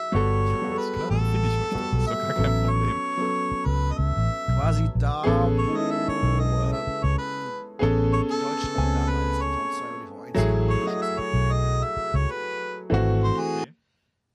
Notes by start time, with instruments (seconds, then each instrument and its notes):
Already playing: grand piano F#3 D#4 E4 F#4 G#4, harmonica E5
0.12 fingered electric bass G1, grand piano G3 B3 F#4 A4, harmonica C#5
0.62 grand piano G3 B3 F#4 G#4
0.72 grand piano A4
0.78 harmonica B4
0.96 muted fingered electric bass stroke
1.10 fingered electric bass A1, harmonica A4
1.72 grand piano G3 B3 F#4, muted fingered electric bass stroke
1.76 grand piano A4
1.92 fingered electric bass B1
2.07 harmonica E5
2.36 fingered electric bass A1, grand piano F#3 B3 C#4
2.40 grand piano A4
2.70 harmonica C#5
3.18 grand piano F#3 B3 C#4 A4
3.51 muted fingered electric bass stroke
3.66 fingered electric bass C#2, harmonica B4
3.92 harmonica D#5
3.98 fingered electric bass C#2, harmonica E5
4.17 fingered electric bass A1
4.48 fingered electric bass B1
4.63 fingered electric bass A1
4.95 fingered electric bass A#1
5.24 fingered electric bass A1, grand piano B3 C#4 G#4 A4
5.59 harmonica C#5
5.73 grand piano G#3 B3 C#4 E4, harmonica D#5
5.91 harmonica E5
6.08 harmonica C#5, muted fingered electric bass stroke
6.23 fingered electric bass B1
6.40 harmonica D#5
6.65 harmonica D#5
6.72 harmonica E5
6.87 muted fingered electric bass stroke
7.03 fingered electric bass C#2, harmonica C#5
7.18 harmonica B4
7.79 fingered electric bass A1, grand piano B3 C#4 G#4 A4
8.13 harmonica C#5
8.30 harmonica A4
8.64 muted fingered electric bass stroke
8.75 fingered electric bass C#2, grand piano A3 B3 C4 G#5
8.83 grand piano C#4
9.09 harmonica B4
9.41 harmonica C#5
10.34 fingered electric bass A1, grand piano F#3 A3 E4 G#4
10.70 harmonica C#5
10.83 grand piano F#3 A3 E4 F#4, harmonica D#5
11.02 harmonica E5
11.18 harmonica C#5, muted fingered electric bass stroke
11.33 fingered electric bass B1
11.52 harmonica D#5
11.83 harmonica E5
11.97 muted fingered electric bass stroke
12.14 fingered electric bass C#2, harmonica C#5
12.31 harmonica B4
12.90 fingered electric bass G#1, grand piano E3 A3 C4
12.94 grand piano F#4
13.24 harmonica C5
13.40 harmonica G#4